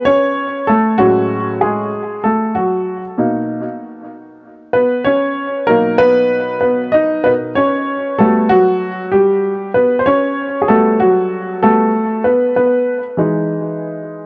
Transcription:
0.05 C#4 C#5
0.67 A3 A4
0.98 A2 F#3 G#3 C#4 F#4
1.61 G#3 G#4
2.24 A3 A4
2.55 F#3 F#4
3.18 B2 A#3 D#4
4.73 B3 B4
5.04 C#4 C#5
5.67 B2 F#3 A#3 D#4 A#4
5.98 B3 B4
6.61 B3 B4
6.92 D#4 D#5
7.24 B2 B3 D#4 A#4 B4
7.55 C#4 C#5
8.19 G3 A3 B3 F#4 A4
8.49 F#3 F#4
9.12 G3 G4
9.74 B3 B4
9.99 C5
10.06 C#4 C#5
10.62 G#4
10.68 G3 A3 B3 F#4 A4
11.00 F#3 F#4
11.62 G3 A3 B3 F#4 A4
12.24 B3 B4
12.56 B3 B4
13.17 E3 G#3 D#4

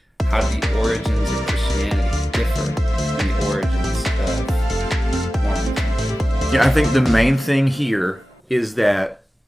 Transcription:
0.20 C5 E5, kick, closed hi-hat
0.31 C3 E3 G3 E4, closed hi-hat
0.41 C2 C3 E3 G3 E4, open hi-hat
0.52 closed hi-hat
0.63 C3 E3 G3 E4 A#4 D5, kick, clap, closed hi-hat
0.73 closed hi-hat
0.84 C2 C3 E3 G3 E4, open hi-hat
0.95 closed hi-hat
1.06 A#4 D5, kick, closed hi-hat
1.16 C3 E3 G3 E4, closed hi-hat
1.27 C2 C3 E3 G3 E4, open hi-hat
1.38 closed hi-hat
1.48 kick, clap, closed hi-hat
1.59 C3 E3 G3 E4, closed hi-hat
1.70 C2, open hi-hat
1.81 closed hi-hat
1.91 D5 F5, kick, closed hi-hat
2.02 D3 F3 A3 F4, closed hi-hat
2.13 D2 D3 F3 A3 F4, open hi-hat
2.23 closed hi-hat
2.34 D3 F3 A3 F4 C5 E5, kick, clap, closed hi-hat
2.45 closed hi-hat
2.56 D2 D3 F3 A3 F4, open hi-hat
2.66 closed hi-hat
2.77 C5 E5, kick, closed hi-hat
2.88 D3 F3 A3 F4, closed hi-hat
2.98 D2 D3 F3 A3 F4, open hi-hat
3.09 closed hi-hat
3.20 kick, clap, closed hi-hat
3.31 D3 F3 A3 F4, closed hi-hat
3.41 D2, open hi-hat
3.52 closed hi-hat
3.63 C4 E5 G5, kick, closed hi-hat
3.73 C3 G3 A3 E4, closed hi-hat
3.84 A1 C3 G3 A3 E4 G4, open hi-hat
3.95 C4, closed hi-hat
4.06 C3 G3 A3 E4 A4 C5 E5, kick, clap, closed hi-hat
4.16 closed hi-hat
4.27 A1 C3 G3 A3 C4 E4, open hi-hat
4.38 G4, closed hi-hat
4.48 C4 A4 F5, kick, closed hi-hat
4.59 C3 G3 A3 F4, closed hi-hat
4.70 F1 C3 G3 A3 F4 A4, open hi-hat
4.81 C4, closed hi-hat
4.91 G4, kick, clap, closed hi-hat
5.02 C3 G3 A3 F4, closed hi-hat
5.13 F1 C4, open hi-hat
5.23 A4, closed hi-hat
5.34 C4 E5 G5, kick, closed hi-hat
5.45 C3 G3 A3 E4, closed hi-hat
5.56 A1 C3 G3 A3 E4 G4, open hi-hat
5.66 C4, closed hi-hat
5.77 C3 G3 A3 E4 A4 C5 E5, kick, clap, closed hi-hat
5.88 closed hi-hat
5.98 A1 C3 G3 A3 C4 E4, open hi-hat
6.09 G4, closed hi-hat
6.20 D4 C5 E5, kick, closed hi-hat
6.30 D3 F3 A3 F4, closed hi-hat
6.41 D2 D3 F3 A3 F4 D5, open hi-hat
6.52 D4, closed hi-hat
6.63 A4, kick, clap, closed hi-hat
6.73 D3 F3 A3 F4, closed hi-hat
6.84 D2 D4, open hi-hat
6.95 D5, closed hi-hat
7.06 D2 D3 F3 A3 D4 F4 F5, kick, snare, open hi-hat

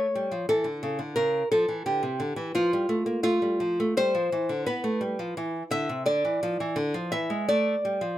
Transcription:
Already playing: C#5
0.15 G3
0.31 F3
0.49 E3 A4
0.64 D3
0.83 C#3
0.99 D3
1.16 C#3 A#4
1.52 F3 A4
1.69 E3
1.86 D3 G4
2.03 C3
2.20 D3
2.36 E3
2.55 F3 F4
2.73 G3
2.89 A3
3.06 A#3
3.23 A3 F4
3.42 G3
3.60 F3
3.80 A3
3.97 G3 C5
4.15 F3
4.32 E3
4.49 D3
4.66 B3 B4
4.84 A3
5.01 G3
5.19 F3
5.37 E3
5.71 D3 E5
5.89 C3
6.06 D3 D5
6.25 E3
6.43 F3
6.60 E3
6.76 D3
6.94 F3
7.12 E3 E5
7.30 G#3
7.49 A3 D5
7.85 G3
8.01 F3

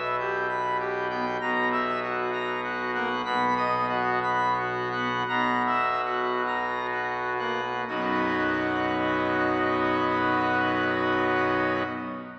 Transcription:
Already playing: B1 B2 E5
0.20 G4
0.49 B5
0.80 G4
1.10 B3 G5
1.41 B1 B2 A#5
1.72 E5
2.03 F#4
2.33 A#5
2.63 F#4
2.94 A#3 F#5
3.25 B1 B2 B5
3.57 D#5
3.89 F#4
4.23 B5
4.58 F#4
4.91 B3 F#5
5.29 B1 B2 A#5
5.66 E5
6.06 F#4
6.47 A#5
6.91 F#4
7.39 A#3 F#5
7.87 B1 F#2 F#3 B3 D#4 F#4

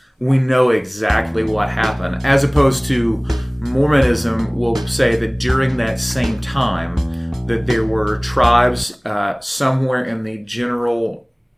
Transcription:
1.10 E2, kick, closed hi-hat
1.45 B1, closed hi-hat
1.83 snare, closed hi-hat
2.20 closed hi-hat
2.56 B1, kick, closed hi-hat
2.93 closed hi-hat
3.29 kick, snare, closed hi-hat
3.65 closed hi-hat
4.02 E2, kick, closed hi-hat
4.39 B1, closed hi-hat
4.75 snare, closed hi-hat
5.12 closed hi-hat
5.49 B1, kick, closed hi-hat
5.67 snare
5.87 closed hi-hat
6.23 kick, snare, closed hi-hat
6.61 closed hi-hat
6.97 E2, kick, closed hi-hat
7.32 B1, closed hi-hat
7.70 snare, closed hi-hat
8.07 closed hi-hat
8.43 B1, kick, closed hi-hat
8.79 closed hi-hat

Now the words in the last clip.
We know exactly what happened, as opposed to Mormonism will say that during that same time that there were tribes uh, somewhere in the general